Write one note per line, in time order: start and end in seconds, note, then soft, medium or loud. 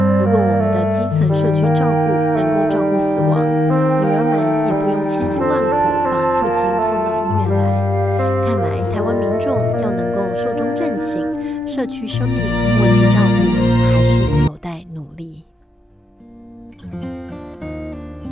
0.00 1.24 G2 soft
0.00 0.98 G3 soft
0.00 0.27 C4 medium
0.00 1.26 D4 soft
0.00 1.19 G4 soft
0.00 1.06 D5 soft
0.00 1.31 D5 soft
0.26 0.62 A#3 medium
0.60 1.06 A3 medium
1.11 3.17 D#3 soft
1.16 3.21 D#4 soft
1.20 3.25 G4 soft
1.25 3.32 D#4 soft
1.25 3.37 C5 soft
1.29 1.65 G3 medium
1.29 2.66 G5 soft
1.64 2.37 A#3 medium
2.35 2.71 A3 medium
2.68 3.34 G3 medium
2.68 3.34 G5 soft
3.18 5.33 D#3 soft
3.22 5.25 D#4 soft
3.26 5.37 G4 soft
3.31 5.39 A#4 soft
3.35 3.71 A#3 medium
3.35 5.35 D#4 soft
3.35 5.35 G5 soft
3.70 4.05 C4 medium
4.03 4.40 A#3 medium
4.38 4.72 A3 medium
4.71 5.39 G3 medium
5.21 7.41 F2 soft
5.26 7.44 D#4 soft
5.31 7.37 F4 soft
5.36 7.43 F4 soft
5.36 7.48 A4 soft
5.36 7.47 A5 soft
5.40 5.74 C4 medium
5.72 6.07 D4 medium
6.06 6.43 C4 medium
6.42 6.80 A#3 medium
6.79 7.24 A3 medium
7.29 8.89 G2 soft
7.33 9.58 D4 soft
7.38 8.85 F4 soft
7.42 8.77 G4 soft
7.42 8.96 A#4 soft
7.47 8.17 G3 medium
7.47 8.72 F5 soft
8.19 8.58 C4 medium
8.57 8.96 A#3 soft
8.78 9.67 F2 soft
8.82 9.70 D#4 soft
8.87 9.63 F4 soft
8.91 9.34 G3 soft
8.91 9.44 F4 soft
8.91 9.74 A4 soft
8.96 9.72 D#5 soft
9.32 9.72 A3 soft
9.55 12.06 A#2 soft
9.60 13.50 D4 soft
9.64 13.54 F4 soft
9.68 13.13 A#4 soft
9.68 11.77 D5 soft
9.73 11.30 A#3 soft
9.73 10.43 A#3 soft
10.54 10.97 D4 soft
10.95 11.35 D#4 soft
11.33 11.74 D4 soft
11.73 12.12 C4 soft
12.12 14.27 A#1 soft
12.12 14.34 A#2 soft
12.12 14.27 A#2 soft
12.12 14.27 A#3 soft
12.12 14.27 F4 soft
12.12 13.57 D5 medium
12.12 14.27 A#5 soft
12.37 12.87 F3 soft
12.64 13.06 G3 soft
12.88 13.37 F3 soft
13.14 14.48 A#4 soft
13.38 14.48 F3 soft
13.60 14.07 A#3 soft
13.60 14.31 C5 medium
13.85 14.24 C4 soft
14.09 14.48 A#3 soft
14.31 14.48 D2 soft
14.31 14.48 D3 soft
14.31 14.48 A#3 soft
14.31 14.48 F4 soft
14.31 14.48 A#4 medium
14.31 14.48 A#5 soft